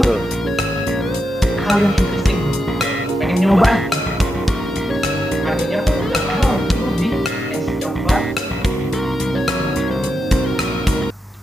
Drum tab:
HH |xxxxxxxx|xxxxxxxx|xxxxxxxx|xxxxxxxx|
SD |--r---r-|--r---r-|--r---r-|--r---r-|
BD |o----o-o|o----o-o|o----o-o|o----o-o|

HH |xxxxxxxx|
SD |--r---r-|
BD |-----o-o|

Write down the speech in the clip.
betul. hal yang interesting menurut gue gitu. pengen nyoba ah gitu harganya pun gak mahal waktu itu gue beli es coklat cuma sepuluh ribu